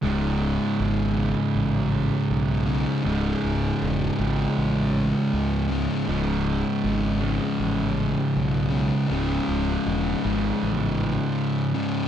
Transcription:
0.02 0.57 C#1 medium
0.02 2.70 C#2 medium
0.02 2.66 G#2 medium
0.02 2.65 C#3 medium
0.79 1.33 G#1 medium
1.15 3.03 C#2 medium
1.15 3.03 G#2 medium
1.15 3.06 C#3 medium
1.55 2.09 A1 medium
2.30 2.84 B1 medium
2.66 3.04 G#2 medium
2.66 3.07 C#3 medium
2.70 3.03 C#2 medium
3.03 3.32 C#1 medium
3.03 5.71 C#2 medium
3.03 5.68 G#2 medium
3.07 5.67 C#3 medium
3.44 3.71 C#1 medium
3.81 4.08 E1 medium
4.17 4.46 G#1 medium
4.17 6.05 C#2 medium
4.17 6.05 G#2 medium
4.17 6.09 C#3 medium
4.57 5.11 A1 medium
5.33 5.87 C#2 medium
5.68 6.06 G#2 medium
5.68 6.08 C#3 medium
5.72 6.04 C#2 medium
6.05 6.62 C#1 loud
6.05 8.74 C#2 medium
6.05 8.70 G#2 loud
6.05 8.70 C#3 loud
6.84 7.38 G#1 medium
7.19 9.08 G#2 medium
7.19 9.12 C#3 medium
7.23 9.09 C#2 medium
7.59 8.13 A1 medium
8.36 8.89 B1 medium
8.70 9.07 C#2 medium
8.70 9.08 G#2 medium
8.70 9.11 C#3 medium
9.08 9.37 C#1 medium
9.08 11.72 C#2 medium
9.08 11.73 G#2 medium
9.08 11.73 C#3 medium
9.48 9.75 C#1 medium
9.86 10.13 E1 medium
10.24 10.51 G#1 medium
10.24 12.08 C#2 medium
10.24 12.08 G#2 medium
10.24 12.08 C#3 medium
10.62 11.16 A1 medium
11.74 12.08 C#2 medium
11.74 12.08 G#2 medium
11.74 12.08 C#3 medium

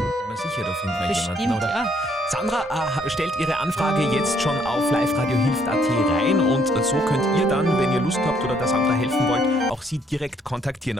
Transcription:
0.00 0.20 B4 medium
0.39 0.60 D5 medium
0.63 0.84 D#5 medium
0.87 1.17 F5 medium
1.35 1.56 G5 medium
1.60 1.81 F5 medium
1.84 2.05 D#5 medium
2.08 2.29 D5 medium
2.33 2.63 C5 medium
2.81 3.64 D#5 medium
3.78 3.99 G3 medium
3.78 5.44 D5 medium
4.02 4.23 A3 medium
4.26 4.56 A#3 medium
4.75 5.05 D4 medium
5.23 5.44 C4 medium
5.47 5.68 A#3 medium
5.71 5.92 D#4 medium
5.71 7.38 C5 medium
5.96 6.17 D4 medium
6.20 6.50 C4 medium
6.69 6.90 A#3 medium
6.94 7.14 A3 medium
7.18 7.48 G3 medium
7.66 7.96 F#3 medium
7.66 7.96 D5 medium
8.14 8.35 A3 medium
8.14 8.44 C5 medium
8.38 8.59 A#3 medium
8.62 8.93 C4 medium
8.62 8.93 D5 medium
9.12 9.33 D4 medium
9.12 9.42 F#5 medium
9.36 9.57 C4 medium
9.60 9.70 A#3 medium
9.60 9.70 G5 medium

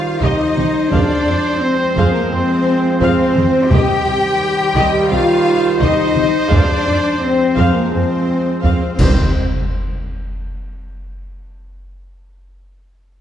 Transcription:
0.00 0.87 D#3 medium
0.00 0.87 G3 medium
0.00 0.21 F4 loud
0.00 3.68 C5 medium
0.00 0.20 F5 loud
0.00 0.21 F5 medium
0.00 impact medium
0.20 0.29 C2 loud
0.20 0.91 D#4 loud
0.20 0.54 G4 medium
0.20 0.91 D#5 loud
0.20 0.54 D#5 loud
0.20 0.92 D#5 loud
0.20 taiko medium
0.56 0.65 C2 medium
0.56 0.64 C4 medium
0.56 0.65 G4 medium
0.56 taiko mid medium
0.91 1.00 F2 loud
0.91 3.68 F3 medium
0.91 3.68 G#3 medium
0.91 1.60 D4 loud
0.91 1.61 D4 loud
0.91 1.24 G#4 medium
0.91 1.61 D5 loud
0.91 1.60 D5 loud
0.91 1.24 F5 medium
0.91 taiko loud
1.26 1.34 F2 medium
1.26 1.34 C4 medium
1.26 1.34 G#4 medium
1.60 2.13 C4 medium
1.60 2.12 C4 loud
1.60 2.13 C5 loud
1.60 2.14 C5 loud
1.96 2.05 F2 loud
1.96 2.29 G#4 loud
1.96 2.29 F5 loud
1.96 taiko medium
2.12 2.30 A#3 loud
2.12 2.31 A#3 loud
2.12 2.30 A#4 medium
2.30 2.39 F2 medium
2.30 2.99 C4 loud
2.30 3.00 C4 loud
2.30 2.40 C4 medium
2.30 2.40 G#4 medium
2.30 2.99 C5 loud
2.30 3.00 C5 loud
3.00 3.09 F2 loud
3.00 3.70 C4 loud
3.00 3.34 G#4 medium
3.00 3.70 C5 loud
3.00 3.34 F5 loud
3.00 taiko medium
3.36 3.44 F2 medium
3.36 3.45 C4 medium
3.36 3.45 G#4 medium
3.36 taiko mid medium
3.71 3.79 C2 loud
3.71 6.35 D#3 loud
3.71 6.35 G3 loud
3.71 5.11 G4 loud
3.71 5.09 G4 loud
3.71 4.05 G4 loud
3.71 8.83 C5 loud
3.71 4.04 D#5 loud
3.71 5.11 G5 loud
3.71 5.08 G5 loud
3.71 taiko loud
4.07 4.15 C2 medium
4.07 4.16 C4 medium
4.07 4.16 G4 medium
4.76 4.84 C2 loud
4.76 5.09 G4 loud
4.76 5.09 D#5 loud
4.76 taiko medium
5.10 5.19 C2 medium
5.10 5.19 C4 medium
5.10 5.80 F4 loud
5.10 5.82 F4 loud
5.10 5.19 G4 medium
5.10 5.81 F5 loud
5.80 5.89 C2 loud
5.80 6.50 D#4 loud
5.80 6.35 D#4 loud
5.80 6.14 G4 medium
5.80 6.13 D#5 loud
5.80 6.50 D#5 loud
5.80 taiko medium
6.15 6.24 C2 medium
6.15 6.23 C4 medium
6.15 6.24 G4 medium
6.15 taiko mid medium
6.50 6.59 F2 loud
6.50 8.96 F3 loud
6.50 8.96 G#3 loud
6.50 7.21 D4 loud
6.50 6.84 G#4 loud
6.50 7.21 D5 loud
6.50 6.84 F5 loud
6.50 taiko loud
6.85 6.94 F2 medium
6.85 6.93 C4 medium
6.85 6.93 G#4 medium
7.20 7.73 C4 loud
7.20 7.75 C4 loud
7.20 7.75 C5 loud
7.55 7.65 F2 loud
7.55 7.89 G#4 loud
7.55 7.89 F5 loud
7.55 taiko medium
7.73 7.92 A#3 medium
7.73 7.92 A#3 loud
7.73 7.92 A#4 medium
7.90 8.01 F2 medium
7.90 8.61 C4 loud
7.90 8.00 C4 medium
7.90 8.62 C4 medium
7.90 8.00 G#4 medium
7.90 8.62 C5 loud
7.90 8.61 C5 loud
8.62 8.71 F2 loud
8.62 8.96 C4 medium
8.62 8.98 C4 medium
8.62 8.96 G#4 medium
8.62 8.96 C5 medium
8.62 8.99 C5 medium
8.62 8.96 F5 medium
8.62 taiko medium
8.98 9.39 C2 loud
8.98 9.32 C3 loud
8.98 9.31 D#3 medium
8.98 9.31 G3 medium
8.98 9.30 C4 loud
8.98 9.39 C4 medium
8.98 9.38 G4 medium
8.98 9.38 C5 medium
8.98 9.31 C5 medium
8.98 9.39 C5 medium
8.98 9.38 D#5 medium
8.98 concert bass drum medium
8.98 taiko loud
8.98 crash medium
8.98 impact medium

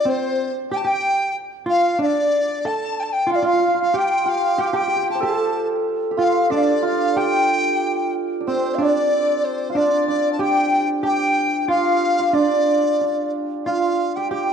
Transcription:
0.00 0.35 F4 medium
0.00 0.29 G4 medium
0.00 0.11 D5 medium
0.00 0.09 D5 medium
0.05 0.50 C4 medium
0.05 0.53 C5 medium
0.10 0.56 C5 medium
0.71 0.83 G4 medium
0.71 0.83 G5 medium
0.71 0.78 G5 loud
0.76 0.88 A5 medium
0.85 1.32 G4 medium
0.85 1.32 G5 medium
0.85 1.36 G5 medium
1.66 1.96 F4 medium
1.66 2.03 F5 medium
1.66 1.98 F5 medium
1.99 2.66 D4 medium
1.99 2.68 D5 medium
1.99 2.07 F5 medium
2.06 2.67 D5 medium
2.65 3.26 A4 medium
2.65 3.14 A5 medium
2.65 3.01 A5 medium
3.00 3.04 G5 medium
3.00 3.15 A5 medium
3.12 3.33 G5 medium
3.12 3.31 G5 medium
3.27 3.41 F4 medium
3.27 3.44 F4 medium
3.31 3.47 D5 medium
3.31 3.44 F5 medium
3.31 3.36 F5 medium
3.43 3.94 F4 medium
3.43 3.52 F4 medium
3.43 3.79 F5 medium
3.43 3.77 F5 medium
3.53 3.59 F4 soft
3.59 3.68 F4 soft
3.68 3.74 F4 soft
3.74 3.82 F4 medium
3.79 4.25 F4 soft
3.79 3.96 F5 medium
3.79 3.99 F5 medium
3.94 4.57 G4 medium
3.94 4.57 G5 medium
3.94 4.30 G5 medium
4.26 6.17 F4 medium
4.26 4.62 F5 medium
4.58 4.73 G4 medium
4.58 4.72 G4 medium
4.58 4.71 G5 medium
4.58 4.67 G5 medium
4.66 4.77 F5 medium
4.73 4.81 G4 medium
4.73 5.23 G4 medium
4.73 5.08 G5 medium
4.73 5.24 G5 medium
4.73 4.77 A5 medium
4.81 4.87 G4 soft
4.87 4.95 G4 medium
4.96 5.02 G4 medium
5.03 5.09 G4 medium
5.10 6.11 G4 medium
5.10 5.23 A5 medium
5.15 7.79 C5 medium
5.20 8.13 A4 medium
5.20 5.67 A4 medium
5.20 5.70 A5 medium
5.20 5.68 A5 medium
6.11 7.16 G4 medium
6.17 6.82 F4 medium
6.17 6.52 F4 medium
6.17 6.48 F5 medium
6.17 6.25 G5 medium
6.24 6.52 F5 medium
6.50 8.40 D4 medium
6.50 7.18 D4 medium
6.50 6.86 D5 medium
6.50 6.59 D5 medium
6.57 6.64 F5 medium
6.63 7.15 D5 medium
6.82 9.69 F4 medium
6.82 7.18 F5 medium
7.16 10.30 G4 medium
7.16 8.11 G4 medium
7.16 8.15 G5 loud
7.16 8.10 G5 medium
7.16 7.21 A5 medium
8.41 8.80 D4 soft
8.47 12.47 C4 medium
8.47 8.78 C4 medium
8.47 8.82 C5 medium
8.47 8.76 C5 medium
8.75 9.74 D4 medium
8.75 8.84 F5 medium
8.80 9.75 D4 medium
8.80 9.70 D5 medium
8.80 9.46 D5 medium
9.44 9.78 C5 medium
9.70 11.70 F4 medium
9.70 9.79 F5 medium
9.75 10.42 D4 medium
9.75 10.08 D4 medium
9.75 10.07 D5 medium
9.75 10.39 D5 medium
10.08 12.34 D4 medium
10.08 10.31 D5 medium
10.32 10.42 A5 medium
10.39 10.85 G4 medium
10.39 11.03 G4 medium
10.39 10.85 G5 medium
10.39 10.89 G5 medium
11.03 11.68 G4 medium
11.03 14.16 G4 medium
11.03 11.66 G5 medium
11.03 11.09 A5 medium
11.08 11.63 G5 medium
11.63 11.71 G5 medium
11.68 12.36 F4 medium
11.68 12.19 F4 medium
11.68 12.34 F5 medium
11.68 12.35 F5 medium
12.19 13.67 F4 medium
12.33 13.28 D4 medium
12.33 13.01 D4 medium
12.33 13.32 D5 medium
12.33 13.28 D5 medium
13.01 14.53 D4 medium
13.65 14.31 F4 medium
13.65 14.53 F4 medium
13.65 14.17 F5 medium
14.16 14.31 G4 medium
14.16 14.31 G5 medium
14.31 14.53 G4 medium
14.31 14.53 G5 medium

